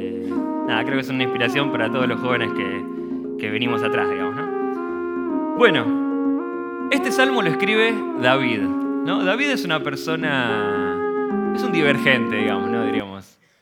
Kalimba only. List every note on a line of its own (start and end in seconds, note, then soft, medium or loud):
0.00 0.23 A#4 medium
0.24 0.37 C#4 medium
0.36 0.91 C4 medium
0.65 0.92 G4 medium
0.92 1.19 C4 medium
1.33 1.46 G4 medium
1.46 1.60 C4 medium
1.61 1.88 G4 medium
1.87 2.01 A#3 medium
2.00 2.84 F3 medium
2.00 2.28 C4 medium
2.29 2.56 G#4 medium
2.56 2.83 C4 medium
2.97 3.11 F4 medium
3.11 3.24 C4 medium
3.24 3.52 G#4 medium
3.52 3.63 C4 medium
3.64 3.92 C4 medium
3.92 4.19 G#4 medium
4.20 4.47 C4 medium
4.47 4.61 G#4 medium
4.62 4.89 C4 medium
4.89 5.16 F4 medium
5.16 5.29 C4 medium
5.30 5.57 C#4 medium
5.56 5.84 A#4 medium
5.84 6.11 C#4 medium
6.11 6.25 A#4 medium
6.25 6.52 C#4 medium
6.53 6.80 F4 medium
6.80 6.93 C4 medium
6.94 7.21 C4 medium
7.21 7.48 G4 medium
7.48 7.75 C4 medium
7.75 7.89 G4 medium
7.89 8.16 C4 medium
8.16 8.44 G4 medium
8.44 8.57 C4 medium
8.57 8.85 C#4 medium
8.85 9.12 G#4 medium
9.11 9.39 C#4 medium
9.39 9.53 G#4 medium
9.53 9.81 C#4 medium
9.81 10.08 F4 medium
10.08 10.20 C4 medium
10.21 11.05 F3 medium
10.21 10.49 C4 medium
10.49 10.76 G#4 medium
10.77 11.04 C4 medium
11.04 11.18 G#4 medium
11.18 11.45 C4 medium
11.30 11.72 G#3 medium
11.45 11.72 F4 medium
11.72 11.85 C4 medium
11.85 12.69 A#3 medium
11.85 12.13 C#4 medium
12.13 12.40 A#4 medium
12.40 12.67 C#4 medium
12.67 12.81 A#4 medium
12.82 12.94 C#4 medium
12.95 13.00 C#4 medium